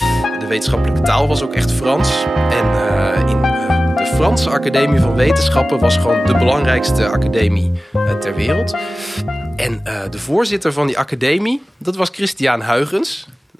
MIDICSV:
0, 0, Header, 1, 5, 480
1, 0, Start_track
1, 0, Key_signature, -4, "minor"
1, 0, Tempo, 530973
1, 934, Time_signature, 4, 2, 24, 8
1, 11810, End_track
2, 0, Start_track
2, 0, Title_t, "Steel pan"
2, 0, Program_c, 0, 114
2, 0, Note_on_c, 0, 82, 111
2, 203, Note_off_c, 0, 82, 0
2, 218, Note_on_c, 0, 80, 106
2, 943, Note_on_c, 0, 77, 84
2, 958, Note_off_c, 0, 80, 0
2, 2582, Note_off_c, 0, 77, 0
2, 3106, Note_on_c, 0, 79, 115
2, 3333, Note_off_c, 0, 79, 0
2, 3344, Note_on_c, 0, 79, 115
2, 3584, Note_on_c, 0, 77, 103
2, 3586, Note_off_c, 0, 79, 0
2, 4263, Note_off_c, 0, 77, 0
2, 4299, Note_on_c, 0, 76, 101
2, 4743, Note_off_c, 0, 76, 0
2, 4790, Note_on_c, 0, 73, 100
2, 5006, Note_off_c, 0, 73, 0
2, 5025, Note_on_c, 0, 77, 98
2, 5266, Note_on_c, 0, 75, 89
2, 5267, Note_off_c, 0, 77, 0
2, 5493, Note_off_c, 0, 75, 0
2, 5504, Note_on_c, 0, 75, 91
2, 5739, Note_on_c, 0, 77, 87
2, 5746, Note_off_c, 0, 75, 0
2, 6420, Note_off_c, 0, 77, 0
2, 7190, Note_on_c, 0, 72, 85
2, 7672, Note_on_c, 0, 75, 99
2, 7676, Note_off_c, 0, 72, 0
2, 7899, Note_on_c, 0, 77, 115
2, 7910, Note_off_c, 0, 75, 0
2, 8378, Note_off_c, 0, 77, 0
2, 8389, Note_on_c, 0, 77, 105
2, 10025, Note_off_c, 0, 77, 0
2, 11810, End_track
3, 0, Start_track
3, 0, Title_t, "Tine electric piano"
3, 0, Program_c, 1, 4
3, 0, Control_c, 1, 64, 127
3, 0, Note_on_c, 1, 60, 83
3, 0, Note_on_c, 1, 63, 74
3, 0, Note_on_c, 1, 65, 77
3, 0, Note_on_c, 1, 67, 92
3, 0, Note_on_c, 1, 68, 72
3, 0, Note_on_c, 1, 73, 71
3, 0, Note_on_c, 1, 75, 85
3, 646, Note_off_c, 1, 60, 0
3, 647, Note_off_c, 1, 65, 0
3, 648, Note_off_c, 1, 63, 0
3, 651, Note_off_c, 1, 68, 0
3, 681, Note_off_c, 1, 75, 0
3, 687, Note_on_c, 1, 60, 85
3, 689, Note_on_c, 1, 65, 72
3, 693, Note_off_c, 1, 67, 0
3, 693, Note_on_c, 1, 67, 75
3, 695, Note_on_c, 1, 68, 74
3, 697, Note_on_c, 1, 75, 88
3, 930, Note_off_c, 1, 60, 0
3, 931, Note_off_c, 1, 65, 0
3, 933, Note_off_c, 1, 67, 0
3, 934, Note_off_c, 1, 68, 0
3, 935, Note_off_c, 1, 75, 0
3, 945, Control_c, 1, 64, 0
3, 953, Note_off_c, 1, 73, 0
3, 1122, Control_c, 1, 64, 127
3, 1170, Note_on_c, 1, 60, 80
3, 1174, Note_on_c, 1, 63, 75
3, 1177, Note_on_c, 1, 65, 75
3, 1180, Note_on_c, 1, 68, 69
3, 1181, Note_on_c, 1, 74, 73
3, 1239, Note_on_c, 1, 75, 89
3, 1251, Note_off_c, 1, 74, 0
3, 1625, Note_off_c, 1, 60, 0
3, 1628, Note_off_c, 1, 63, 0
3, 1629, Note_off_c, 1, 65, 0
3, 1630, Note_off_c, 1, 68, 0
3, 1653, Note_off_c, 1, 75, 0
3, 1653, Note_on_c, 1, 60, 81
3, 1657, Note_on_c, 1, 63, 76
3, 1659, Note_on_c, 1, 65, 77
3, 1664, Note_on_c, 1, 68, 71
3, 1664, Note_on_c, 1, 75, 93
3, 1794, Note_off_c, 1, 60, 0
3, 1796, Note_off_c, 1, 63, 0
3, 1797, Note_off_c, 1, 65, 0
3, 1800, Note_off_c, 1, 68, 0
3, 1800, Note_off_c, 1, 75, 0
3, 1804, Note_on_c, 1, 60, 107
3, 1807, Note_on_c, 1, 63, 98
3, 1810, Note_on_c, 1, 65, 101
3, 1815, Note_on_c, 1, 68, 97
3, 1817, Note_on_c, 1, 75, 118
3, 1886, Note_off_c, 1, 60, 0
3, 1888, Note_off_c, 1, 63, 0
3, 1889, Note_off_c, 1, 65, 0
3, 1892, Note_off_c, 1, 68, 0
3, 1893, Note_off_c, 1, 75, 0
3, 1896, Note_on_c, 1, 60, 112
3, 1897, Note_on_c, 1, 63, 100
3, 1902, Note_on_c, 1, 65, 95
3, 1905, Note_on_c, 1, 68, 91
3, 1906, Note_on_c, 1, 75, 122
3, 2122, Note_off_c, 1, 60, 0
3, 2122, Note_off_c, 1, 63, 0
3, 2124, Note_off_c, 1, 65, 0
3, 2126, Note_off_c, 1, 68, 0
3, 2126, Note_off_c, 1, 75, 0
3, 2132, Note_on_c, 1, 60, 103
3, 2136, Note_on_c, 1, 63, 93
3, 2136, Note_on_c, 1, 65, 93
3, 2141, Note_on_c, 1, 68, 95
3, 2143, Note_on_c, 1, 75, 112
3, 2274, Note_off_c, 1, 60, 0
3, 2276, Note_off_c, 1, 63, 0
3, 2276, Note_off_c, 1, 65, 0
3, 2278, Note_off_c, 1, 68, 0
3, 2279, Note_off_c, 1, 75, 0
3, 2287, Note_on_c, 1, 60, 111
3, 2288, Note_on_c, 1, 63, 100
3, 2291, Note_on_c, 1, 65, 99
3, 2292, Note_on_c, 1, 68, 98
3, 2296, Note_on_c, 1, 72, 120
3, 2821, Note_off_c, 1, 60, 0
3, 2822, Note_off_c, 1, 63, 0
3, 2823, Note_off_c, 1, 65, 0
3, 2824, Note_off_c, 1, 68, 0
3, 2826, Note_off_c, 1, 72, 0
3, 2852, Note_on_c, 1, 58, 102
3, 2856, Note_on_c, 1, 60, 96
3, 2859, Note_on_c, 1, 64, 85
3, 2863, Note_on_c, 1, 67, 96
3, 2863, Note_on_c, 1, 72, 104
3, 2867, Control_c, 1, 64, 0
3, 3040, Control_c, 1, 64, 127
3, 3644, Note_off_c, 1, 58, 0
3, 3646, Note_off_c, 1, 60, 0
3, 3648, Note_off_c, 1, 64, 0
3, 3650, Note_off_c, 1, 67, 0
3, 3650, Note_off_c, 1, 72, 0
3, 3724, Note_on_c, 1, 58, 81
3, 3724, Note_on_c, 1, 60, 77
3, 3728, Note_on_c, 1, 52, 79
3, 3728, Note_on_c, 1, 67, 76
3, 3733, Note_on_c, 1, 72, 91
3, 4486, Note_off_c, 1, 58, 0
3, 4486, Note_off_c, 1, 60, 0
3, 4488, Note_off_c, 1, 67, 0
3, 4489, Note_off_c, 1, 52, 0
3, 4491, Note_off_c, 1, 72, 0
3, 4531, Note_on_c, 1, 58, 82
3, 4535, Note_on_c, 1, 60, 74
3, 4538, Note_on_c, 1, 64, 76
3, 4541, Note_on_c, 1, 67, 74
3, 4543, Note_on_c, 1, 70, 94
3, 4773, Note_off_c, 1, 58, 0
3, 4775, Note_off_c, 1, 60, 0
3, 4776, Note_off_c, 1, 64, 0
3, 4778, Note_off_c, 1, 67, 0
3, 4778, Note_off_c, 1, 70, 0
3, 4787, Control_c, 1, 64, 0
3, 4936, Control_c, 1, 64, 127
3, 5009, Note_on_c, 1, 58, 74
3, 5012, Note_on_c, 1, 61, 76
3, 5016, Note_on_c, 1, 63, 74
3, 5019, Note_on_c, 1, 67, 72
3, 5021, Note_on_c, 1, 73, 90
3, 5465, Note_off_c, 1, 58, 0
3, 5466, Note_off_c, 1, 61, 0
3, 5468, Note_off_c, 1, 63, 0
3, 5470, Note_off_c, 1, 67, 0
3, 5471, Note_off_c, 1, 73, 0
3, 5493, Note_on_c, 1, 58, 74
3, 5497, Note_on_c, 1, 61, 63
3, 5499, Note_on_c, 1, 63, 65
3, 5502, Note_on_c, 1, 67, 62
3, 5505, Note_on_c, 1, 73, 79
3, 5634, Note_off_c, 1, 58, 0
3, 5636, Note_off_c, 1, 61, 0
3, 5637, Note_off_c, 1, 63, 0
3, 5639, Note_off_c, 1, 67, 0
3, 5640, Note_off_c, 1, 73, 0
3, 5646, Note_on_c, 1, 58, 89
3, 5647, Note_on_c, 1, 61, 82
3, 5652, Note_on_c, 1, 63, 85
3, 5653, Note_on_c, 1, 67, 80
3, 5655, Note_on_c, 1, 73, 103
3, 5727, Note_off_c, 1, 58, 0
3, 5728, Note_off_c, 1, 61, 0
3, 5730, Note_off_c, 1, 63, 0
3, 5731, Note_off_c, 1, 67, 0
3, 5732, Note_off_c, 1, 73, 0
3, 5736, Note_on_c, 1, 56, 87
3, 5738, Note_on_c, 1, 60, 78
3, 5741, Note_on_c, 1, 63, 75
3, 5744, Note_on_c, 1, 65, 76
3, 5744, Note_on_c, 1, 72, 100
3, 5747, Control_c, 1, 64, 0
3, 5919, Control_c, 1, 64, 127
3, 5957, Note_off_c, 1, 56, 0
3, 5960, Note_off_c, 1, 60, 0
3, 5964, Note_off_c, 1, 63, 0
3, 5966, Note_off_c, 1, 65, 0
3, 5966, Note_off_c, 1, 72, 0
3, 5968, Note_on_c, 1, 56, 85
3, 5970, Note_on_c, 1, 60, 80
3, 5975, Note_on_c, 1, 63, 81
3, 5977, Note_on_c, 1, 65, 78
3, 5979, Note_on_c, 1, 72, 93
3, 6108, Note_off_c, 1, 56, 0
3, 6109, Note_off_c, 1, 60, 0
3, 6113, Note_off_c, 1, 65, 0
3, 6115, Note_off_c, 1, 63, 0
3, 6117, Note_off_c, 1, 72, 0
3, 6119, Note_on_c, 1, 56, 89
3, 6120, Note_on_c, 1, 60, 82
3, 6124, Note_on_c, 1, 65, 79
3, 6126, Note_on_c, 1, 63, 81
3, 6131, Note_on_c, 1, 72, 101
3, 6657, Note_off_c, 1, 56, 0
3, 6658, Note_off_c, 1, 60, 0
3, 6660, Note_off_c, 1, 65, 0
3, 6661, Note_off_c, 1, 63, 0
3, 6663, Note_off_c, 1, 72, 0
3, 6705, Control_c, 1, 64, 0
3, 6866, Control_c, 1, 64, 127
3, 7324, Note_on_c, 1, 56, 91
3, 7327, Note_on_c, 1, 65, 81
3, 7331, Note_on_c, 1, 67, 75
3, 7333, Note_on_c, 1, 75, 96
3, 7406, Note_off_c, 1, 56, 0
3, 7408, Note_off_c, 1, 65, 0
3, 7410, Note_off_c, 1, 67, 0
3, 7411, Note_off_c, 1, 75, 0
3, 7417, Note_on_c, 1, 56, 87
3, 7417, Note_on_c, 1, 65, 71
3, 7423, Note_on_c, 1, 67, 69
3, 7426, Note_on_c, 1, 75, 93
3, 7642, Note_off_c, 1, 56, 0
3, 7642, Note_off_c, 1, 65, 0
3, 7645, Note_off_c, 1, 67, 0
3, 7647, Note_off_c, 1, 75, 0
3, 7656, Note_on_c, 1, 56, 87
3, 7660, Note_on_c, 1, 65, 76
3, 7666, Note_on_c, 1, 67, 74
3, 7667, Note_on_c, 1, 75, 94
3, 7882, Note_off_c, 1, 56, 0
3, 7884, Note_off_c, 1, 65, 0
3, 7887, Note_off_c, 1, 67, 0
3, 7887, Note_off_c, 1, 75, 0
3, 7896, Note_on_c, 1, 55, 61
3, 7898, Note_on_c, 1, 65, 70
3, 7904, Note_on_c, 1, 67, 68
3, 7906, Note_on_c, 1, 75, 92
3, 7955, Note_on_c, 1, 56, 77
3, 7968, Note_off_c, 1, 55, 0
3, 8616, Note_off_c, 1, 65, 0
3, 8619, Note_off_c, 1, 67, 0
3, 8620, Note_off_c, 1, 75, 0
3, 8626, Control_c, 1, 64, 0
3, 8644, Note_off_c, 1, 56, 0
3, 8758, Control_c, 1, 64, 127
3, 9086, Note_on_c, 1, 60, 94
3, 9093, Note_on_c, 1, 65, 88
3, 9095, Note_on_c, 1, 68, 90
3, 9099, Note_on_c, 1, 75, 111
3, 9317, Note_off_c, 1, 60, 0
3, 9320, Note_off_c, 1, 65, 0
3, 9321, Note_off_c, 1, 68, 0
3, 9324, Note_off_c, 1, 75, 0
3, 9331, Note_on_c, 1, 60, 81
3, 9334, Note_on_c, 1, 65, 85
3, 9339, Note_on_c, 1, 68, 86
3, 9344, Note_on_c, 1, 75, 94
3, 9473, Note_off_c, 1, 60, 0
3, 9475, Note_off_c, 1, 65, 0
3, 9477, Note_off_c, 1, 68, 0
3, 9480, Note_off_c, 1, 75, 0
3, 9484, Note_on_c, 1, 60, 101
3, 9489, Note_on_c, 1, 65, 92
3, 9492, Note_on_c, 1, 68, 94
3, 9496, Note_on_c, 1, 75, 114
3, 9793, Note_off_c, 1, 60, 0
3, 9796, Note_off_c, 1, 65, 0
3, 9797, Note_off_c, 1, 68, 0
3, 9799, Note_off_c, 1, 75, 0
3, 9818, Note_on_c, 1, 60, 85
3, 9821, Note_on_c, 1, 65, 83
3, 9823, Note_on_c, 1, 68, 92
3, 9826, Note_on_c, 1, 75, 105
3, 10043, Note_off_c, 1, 60, 0
3, 10044, Note_off_c, 1, 65, 0
3, 10045, Note_off_c, 1, 68, 0
3, 10047, Note_off_c, 1, 75, 0
3, 10060, Note_on_c, 1, 60, 80
3, 10064, Note_on_c, 1, 65, 79
3, 10069, Note_on_c, 1, 68, 78
3, 10073, Note_on_c, 1, 77, 99
3, 10537, Note_off_c, 1, 60, 0
3, 10539, Note_off_c, 1, 65, 0
3, 10542, Note_off_c, 1, 68, 0
3, 10543, Note_off_c, 1, 77, 0
3, 10547, Control_c, 1, 64, 0
3, 11810, End_track
4, 0, Start_track
4, 0, Title_t, "Fingered electric bass"
4, 0, Program_c, 2, 33
4, 0, Note_on_c, 2, 34, 89
4, 159, Note_off_c, 2, 34, 0
4, 610, Note_on_c, 2, 36, 94
4, 674, Note_off_c, 2, 36, 0
4, 694, Note_on_c, 2, 37, 98
4, 808, Note_off_c, 2, 37, 0
4, 846, Note_on_c, 2, 39, 79
4, 912, Note_off_c, 2, 39, 0
4, 932, Note_on_c, 2, 32, 103
4, 1227, Note_off_c, 2, 32, 0
4, 1414, Note_on_c, 2, 34, 91
4, 1594, Note_off_c, 2, 34, 0
4, 1805, Note_on_c, 2, 36, 103
4, 1872, Note_off_c, 2, 36, 0
4, 2136, Note_on_c, 2, 39, 92
4, 2249, Note_off_c, 2, 39, 0
4, 2378, Note_on_c, 2, 34, 97
4, 2491, Note_off_c, 2, 34, 0
4, 2620, Note_on_c, 2, 31, 94
4, 2732, Note_off_c, 2, 31, 0
4, 2859, Note_on_c, 2, 36, 107
4, 3151, Note_off_c, 2, 36, 0
4, 3337, Note_on_c, 2, 40, 94
4, 3516, Note_off_c, 2, 40, 0
4, 3728, Note_on_c, 2, 36, 98
4, 3793, Note_off_c, 2, 36, 0
4, 3815, Note_on_c, 2, 39, 86
4, 3995, Note_off_c, 2, 39, 0
4, 4445, Note_on_c, 2, 40, 86
4, 4512, Note_off_c, 2, 40, 0
4, 4535, Note_on_c, 2, 32, 91
4, 4649, Note_off_c, 2, 32, 0
4, 4687, Note_on_c, 2, 34, 93
4, 4753, Note_off_c, 2, 34, 0
4, 4778, Note_on_c, 2, 39, 116
4, 5070, Note_off_c, 2, 39, 0
4, 5258, Note_on_c, 2, 41, 108
4, 5436, Note_off_c, 2, 41, 0
4, 5654, Note_on_c, 2, 43, 93
4, 5717, Note_off_c, 2, 43, 0
4, 5739, Note_on_c, 2, 41, 104
4, 5851, Note_off_c, 2, 41, 0
4, 5981, Note_on_c, 2, 39, 87
4, 6093, Note_off_c, 2, 39, 0
4, 6219, Note_on_c, 2, 36, 97
4, 6331, Note_off_c, 2, 36, 0
4, 6462, Note_on_c, 2, 36, 99
4, 6573, Note_off_c, 2, 36, 0
4, 6699, Note_on_c, 2, 41, 106
4, 6991, Note_off_c, 2, 41, 0
4, 7180, Note_on_c, 2, 44, 97
4, 7358, Note_off_c, 2, 44, 0
4, 7567, Note_on_c, 2, 39, 88
4, 7633, Note_off_c, 2, 39, 0
4, 7656, Note_on_c, 2, 41, 84
4, 7836, Note_off_c, 2, 41, 0
4, 8292, Note_on_c, 2, 44, 81
4, 8356, Note_off_c, 2, 44, 0
4, 8379, Note_on_c, 2, 37, 96
4, 8491, Note_off_c, 2, 37, 0
4, 8528, Note_on_c, 2, 39, 92
4, 8593, Note_off_c, 2, 39, 0
4, 8619, Note_on_c, 2, 32, 108
4, 8912, Note_off_c, 2, 32, 0
4, 9098, Note_on_c, 2, 34, 107
4, 9276, Note_off_c, 2, 34, 0
4, 9493, Note_on_c, 2, 36, 88
4, 9556, Note_off_c, 2, 36, 0
4, 9819, Note_on_c, 2, 39, 80
4, 9931, Note_off_c, 2, 39, 0
4, 10061, Note_on_c, 2, 34, 100
4, 10172, Note_off_c, 2, 34, 0
4, 10300, Note_on_c, 2, 39, 82
4, 10412, Note_off_c, 2, 39, 0
4, 11810, End_track
5, 0, Start_track
5, 0, Title_t, "Muted fingered electric bass strokes"
5, 2047, Note_on_c, 9, 29, 52
5, 2138, Note_off_c, 9, 29, 0
5, 5894, Note_on_c, 9, 29, 47
5, 5985, Note_off_c, 9, 29, 0
5, 9733, Note_on_c, 9, 29, 50
5, 9823, Note_off_c, 9, 29, 0
5, 11810, End_track
0, 0, End_of_file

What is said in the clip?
De wetenschappelijke taal was ook echt Frans. En eh, in eh, de Franse Academie van Wetenschappen was gewoon de belangrijkste academie eh, ter wereld. En de voorzitter van die academie, dat was Christian Huygens.